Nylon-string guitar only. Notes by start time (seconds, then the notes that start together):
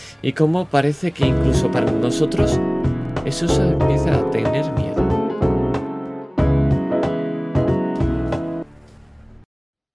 1.22 E3 E4
1.54 F#3 F#4
1.86 E3 E4
2.38 G#3 G#4
2.52 F#3 F#4
2.83 E3 E4
3.80 D#4 D#5
4.13 E3 E4
4.45 D#4 D#5
4.98 F#3 F#4
5.11 A3 A4
5.30 G#3 G#4
5.42 F#3 F#4
6.38 E3 E4
6.71 F#3 F#4
7.04 E3 E4
7.56 G#3 G#4
7.67 F#3 F#4
7.99 E3 E4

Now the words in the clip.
y cómo parece que incluso para nosotros eso se empieza a tener miedo.